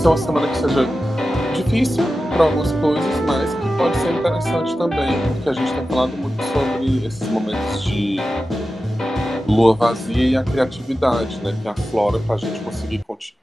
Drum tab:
HH |x-o-x-o-x-o-x-o-|x-o-x-o---------|x-x-x-x-x-x-x-x-|x-x-x-x-x-x-x-x-|
CP |----x-------x---|----x-----------|----------------|----------------|
SD |----o-------o---|----o----------o|----o-------o---|----o-------o---|
BD |o-------o-o-----|o-------o-------|o-------o-o-----|o-------o-o---o-|

HH |x-x-x-x-x-x-x-x-|
CP |----------------|
SD |----o-------o---|
BD |o-------o-o-----|